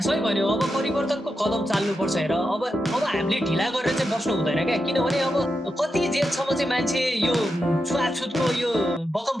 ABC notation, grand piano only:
X:1
M:4/4
L:1/16
Q:"Swing 16ths" 1/4=107
K:Am
V:1 name="Grand piano"
[G,A,CE]3 [G,A,CE]3 [G,A,CE] z3 [G,A,CA] z3 [G,A,CE] z | [G,A,CE] z2 [G,A,CE] z2 [G,A,CG] z [G,A,CE] z2 [G,A,CE] z2 [G,A,CE] z | [F,CDE]3 [F,CDE]3 [F,CDE] z3 [F,CDG] z3 [F,CDE] z | [F,CDE] z2 [F,CDE] z2 [F,CDF] z [F,CDE] z2 [F,CDE] z2 [F,CDE] z |]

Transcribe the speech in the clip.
सही भन्यो। अब परिवर्तनको कदम चाल्नुपर्छ हेर। अब अब हामीले ढिला गरेर चाहिँ बस्नु हुँदैन क्या। किनभने अब कति जेलसम्म चाहिँ मान्छे यो छुवाछुतको यो बकम